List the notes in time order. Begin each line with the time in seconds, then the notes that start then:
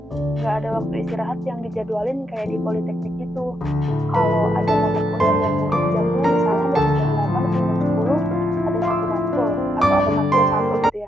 Already playing: A3 C4 E4 A4 E5
0.11 D2 D5
0.71 F3 C4 E4 A4
2.45 F3 C4 E4 A4
3.61 D2
3.88 A2
4.14 F3 B4 B5
4.43 A3
4.68 D4 A4 A5
4.94 A4
5.20 G2 C5 C6
5.46 D3
5.72 F3 D5 D6
5.99 A#3
6.24 D4 A#4 A#5
6.51 G4
6.75 D2 A4 A5
7.03 A2
7.28 F3
7.55 C4
7.81 D4
8.06 E4
8.31 F4
8.57 E4
8.82 F4 F5 C6
8.88 D6 E6
9.08 E4
9.33 D4
9.57 C4
9.81 G2 D5 D6
10.08 D3
10.32 G3 C5 C6
10.59 A#3
10.84 D4 A#4 A#5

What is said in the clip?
Nggak ada waktu istirahat yang dijadwalin kayak di politeknik itu. Kalau ada mata kuliah yang ngurut jamnya misalnya dari jam 8 sampai jam 10 ada satu matkul atau ada matkul satu gitu